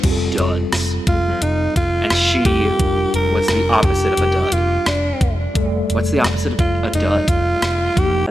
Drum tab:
CC |x-------|--------|--------|
HH |xxxxxxxx|xxxxxxxx|xxxxxxxx|
SD |--r---r-|--r---r-|--r---r-|
BD |o--o-o-o|o--o---o|o--o-o-o|